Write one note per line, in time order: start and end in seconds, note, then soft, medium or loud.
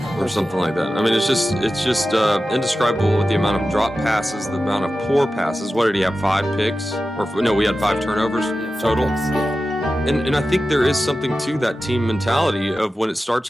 0.00 0.54 D4 soft
0.05 0.45 G1 medium
0.05 0.44 G2 medium
0.05 1.51 G2 soft
0.05 1.47 A#4 medium
0.05 1.48 D5 soft
0.05 2.94 G5 medium
0.31 1.02 G3 soft
0.55 1.48 G3 medium
0.55 0.77 A#3 medium
0.55 1.54 D4 soft
0.55 0.91 D5 medium
0.55 0.91 G5 medium
0.79 1.03 D4 medium
0.79 2.24 G4 soft
1.03 1.75 G3 soft
1.03 1.28 G4 medium
1.03 1.39 D5 medium
1.03 1.39 G5 medium
1.03 1.40 G5 medium
1.27 1.54 D3 soft
1.27 1.51 F4 medium
1.51 1.90 G1 medium
1.51 1.90 G2 medium
1.51 2.97 G2 medium
1.51 2.47 F3 medium
1.51 2.95 C5 medium
1.51 2.94 D#5 medium
1.76 2.48 G3 soft
1.99 3.00 C4 medium
1.99 2.10 D#4 medium
1.99 2.36 C5 medium
1.99 2.36 G5 medium
1.99 2.37 G5 medium
2.23 2.34 G4 medium
2.23 3.22 G4 medium
2.48 2.97 D#3 medium
2.48 3.97 G3 medium
2.48 2.72 C5 loud
2.48 2.85 C5 medium
2.48 2.85 G5 medium
2.48 2.86 G5 medium
2.72 2.99 D#3 medium
2.72 2.97 A#4 medium
2.96 3.36 G1 medium
2.96 3.36 G2 medium
2.96 3.48 G2 medium
2.96 3.45 G3 medium
2.96 3.21 G4 loud
2.96 3.34 A#4 medium
2.96 3.45 A#4 medium
2.96 3.46 D5 medium
2.96 3.34 G5 medium
2.96 3.96 G5 medium
2.96 3.34 G5 medium
3.21 3.48 A#3 soft
3.21 3.45 F4 medium
3.21 3.69 G4 medium
3.46 3.84 C2 medium
3.46 3.85 C2 medium
3.46 3.97 C3 medium
3.46 3.94 G3 medium
3.46 3.71 D#4 medium
3.46 4.43 C5 medium
3.46 3.83 C5 medium
3.46 3.97 C5 medium
3.46 3.83 G5 medium
3.70 4.19 C4 soft
3.70 3.82 C4 medium
3.70 3.97 G4 soft
3.94 4.34 D2 medium
3.94 4.47 D3 medium
3.94 4.44 F#3 medium
3.94 4.07 D4 medium
3.94 4.32 C5 medium
3.94 4.32 D5 medium
3.94 5.69 D5 medium
3.94 4.47 F#5 medium
3.94 4.32 F#5 medium
4.20 4.47 C4 soft
4.20 4.45 C4 medium
4.20 5.18 D4 soft
4.44 4.84 G1 medium
4.44 4.84 G2 medium
4.44 5.93 G2 soft
4.44 4.89 G3 medium
4.44 4.94 C4 medium
4.44 5.66 A#4 soft
4.44 5.69 G5 medium
4.69 5.43 G3 soft
4.94 5.21 G3 medium
4.94 6.17 A#3 soft
4.94 5.69 A#3 medium
4.94 5.31 A#4 soft
4.94 5.31 D5 soft
4.94 5.32 G5 soft
5.19 5.43 A#3 medium
5.19 6.42 D4 soft
5.43 7.42 G3 soft
5.43 5.54 D#4 medium
5.43 5.80 A#4 soft
5.43 5.81 D5 soft
5.43 5.81 G5 soft
5.69 5.96 D3 soft
5.69 5.80 D4 soft
5.93 6.34 G1 medium
5.93 6.34 G2 medium
5.93 7.42 G2 medium
5.93 7.36 A#3 medium
5.93 7.36 D4 medium
5.93 6.39 A#4 medium
6.19 6.90 A#3 soft
6.41 6.58 D4 medium
6.41 7.42 D4 medium
6.41 6.89 G4 medium
6.41 6.58 G4 medium
6.41 6.50 G4 soft
6.41 6.65 A#4 medium
6.41 6.51 A#4 soft
6.41 6.51 D5 medium
6.41 6.51 A#5 medium
6.67 7.42 G4 soft
6.67 6.89 D5 medium
6.91 7.42 A#3 soft
6.91 7.08 D4 medium
6.91 6.99 G4 medium
6.91 7.08 G4 medium
6.91 7.39 A#4 medium
6.91 7.00 A#4 medium
6.91 6.99 D5 medium
6.91 7.14 G5 medium
6.91 7.00 A#5 medium
7.16 7.42 D3 soft
7.16 7.38 F5 medium
7.40 7.80 C2 medium
7.40 8.87 C3 medium
7.40 8.82 A3 medium
7.40 8.82 D#4 medium
7.40 7.87 C5 medium
7.40 7.74 D#5 medium
7.64 8.36 A3 soft
7.78 7.88 D5 medium
7.87 8.04 D#4 medium
7.87 7.96 D#4 medium
7.87 8.87 D#4 medium
7.87 7.95 A4 medium
7.87 8.38 A4 medium
7.87 8.04 A4 medium
7.87 7.97 A4 medium
7.87 8.57 C5 medium
7.87 7.98 A5 medium
8.13 9.56 A4 medium
8.36 9.85 A3 medium
8.36 8.44 D#4 medium
8.36 8.53 D#4 medium
8.36 8.85 G4 medium
8.36 8.53 A4 medium
8.36 8.45 A4 medium
8.36 8.46 A4 medium
8.36 8.45 A5 medium
8.61 8.87 C4 medium
8.84 9.25 D2 medium
8.84 9.84 D3 medium
8.84 9.78 A3 medium
8.84 9.78 F#4 medium
8.84 9.85 F#4 medium
8.84 9.07 A5 loud
9.09 9.84 D4 medium
9.09 9.31 F#5 loud
9.33 9.41 D4 medium
9.33 9.50 D4 medium
9.33 9.84 F#4 medium
9.33 9.49 F#4 medium
9.33 9.41 F#4 medium
9.33 9.42 A4 medium
9.33 9.67 G5 loud
9.33 9.43 A5 medium
9.57 9.84 A4 medium
9.70 9.81 F#5 loud
9.81 10.23 D#2 medium
9.81 10.33 D#3 medium
9.81 9.90 A#3 medium
9.81 10.31 A#3 medium
9.81 9.98 A#3 medium
9.81 10.31 G4 medium
9.81 9.90 G4 medium
9.81 9.98 G4 medium
9.81 9.91 G4 medium
9.81 10.31 G4 medium
9.81 10.04 D#5 medium
9.81 9.91 A#5 medium
10.06 10.33 G4 medium
10.06 10.33 A#4 medium
10.06 10.30 C5 medium
10.31 10.72 D2 medium
10.31 10.73 D2 medium
10.31 11.81 D3 medium
10.31 11.53 A3 medium
10.31 11.55 F#4 medium
10.31 11.53 A4 medium
10.31 11.26 D5 medium
10.56 11.28 A3 soft
10.80 10.88 F#2 medium
10.80 10.97 A3 medium
10.80 10.88 D4 medium
10.80 11.81 F#4 medium
10.80 10.97 F#4 medium
10.80 10.89 F#4 medium
10.80 10.88 A4 medium
10.80 10.91 D6 medium
11.05 11.13 A2 medium
11.05 12.50 D5 medium
11.29 11.38 D3 medium
11.29 11.81 A3 medium
11.29 11.47 A3 medium
11.29 11.39 D4 medium
11.29 11.46 F#4 medium
11.29 11.38 F#4 medium
11.29 11.37 A4 medium
11.29 11.40 D6 medium
11.54 11.62 C3 medium
11.54 12.78 D4 soft
11.78 12.21 G1 medium
11.78 12.78 G2 medium
11.78 12.20 G2 medium
11.78 12.25 A#4 medium
12.03 12.75 G3 soft
12.27 12.45 G3 medium
12.27 12.44 A#3 medium
12.27 12.37 D4 medium
12.27 12.44 G4 medium
12.27 12.78 G4 medium
12.27 12.44 G4 medium
12.27 12.37 G4 medium
12.27 12.78 G4 medium
12.27 12.35 A#4 soft
12.27 12.51 A#4 medium
12.27 12.37 D6 medium
12.51 12.78 D5 medium
12.51 12.75 D5 medium